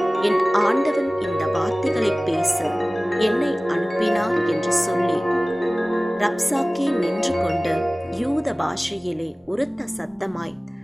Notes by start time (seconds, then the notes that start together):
Already playing: D#2 F#4
0.00 F#5
0.15 A#4 A#5
0.23 F#4
0.30 C#5
0.46 A#4
0.55 F#4
0.61 A#4 C#5
0.77 A#4
0.87 F#4
0.93 C#5
1.19 F#4
1.24 A#4 C#5
1.40 D#5
1.52 F#4 F#5
1.71 A#5
1.84 D#4 F#4 C#5
2.02 A#4 D#5
2.17 F#4 F#5
2.33 F4 D#5
2.49 F#5
2.64 F#2 F4 G#4 F#5
2.80 A#4
2.96 F4 G#4
3.11 G#4 A#4
3.27 F4 G#4
3.43 A#4
3.62 F4
3.74 G#4
3.90 C#5
3.95 F4
4.06 F5
4.26 F4
4.36 D#4 A#4
4.52 G#4 C#5
4.59 F4
4.68 F5
4.83 F4 C#5
4.91 F4
5.00 F5
5.15 G#4 F#5
5.23 F4
5.31 A#4
5.47 G#4
5.55 F4
5.61 G#4 A#4
5.78 G#4
5.87 F4
5.93 A#4
6.20 F4
6.25 G#4
6.41 C#5
6.52 F4
6.56 F5
6.85 D#4 F4 A#4
7.02 G#4 C#5
7.17 F4 F5
7.33 F4 C#5
7.50 F5
7.64 D#2 F4 D#5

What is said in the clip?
என் ஆண்டவன் இந்த வார்த்தைகளை பேச என்னை அனுப்பினார் என்று சொல்லி ரப்சாக்கே நின்று கொண்டு யூத பாஷையிலே உரத்த சத்தமாய்